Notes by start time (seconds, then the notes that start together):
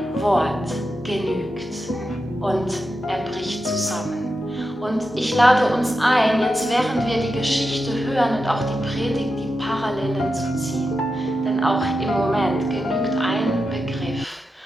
Already playing: D#2 A#2 F#3 A#3 D#4 F#4 A#4 D#5 F#5
0.14 D#2 C#5
0.33 B2
0.54 F3
0.70 G#3 B4
0.89 F4
1.07 G#3
1.27 G#4 A#4
1.49 F4
1.70 G#3
1.89 D#2 B4
2.08 B2
2.28 F3
2.47 G#3
2.68 F4
2.86 G#3
3.03 G#4 F5
3.24 F4
3.46 G#3
3.65 G#2 D#5
3.84 G#3
4.05 D#3
4.23 B3
4.41 G#4
4.57 B3
4.76 G#4
4.95 B3
5.14 D#3
5.32 G#2 B4
5.50 G#3
5.69 D#3
5.87 B3
6.06 G#4
6.23 B3
6.42 G#4 F#5
6.61 B3
6.79 D#3
6.97 C#2 F5
7.15 G#2
7.33 C#3
7.50 C#4
7.69 G#4
7.87 C#4
8.04 G#4
8.22 C#4
8.42 C#3
8.60 C#2 C#5
8.78 G#2
8.95 C#3
9.14 C#4
9.31 G#4
9.47 C#4
9.67 G#4
9.85 C#4
10.02 C#3
10.20 F2 F5
10.37 C3
10.54 D#3
10.74 C4
10.91 A4
10.99 A5
11.10 C4
11.28 A4
11.45 C4
11.64 D#3
11.81 F2 G5
11.99 C3
12.08 F5
12.17 D#3
12.36 C4
12.56 A4
12.73 C4
12.85 F5
12.91 A4 D#5
13.10 C4
13.28 D#3
13.47 A#1 C#5
13.66 F2
13.83 C#3
14.01 C#4
14.19 F4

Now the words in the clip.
Wort genügt und er bricht zusammen. Und ich lade uns ein, jetzt während wir die Geschichte hören und auch die Predigt, die Parallelen zu ziehen. Denn auch im Moment genügt ein Begriff.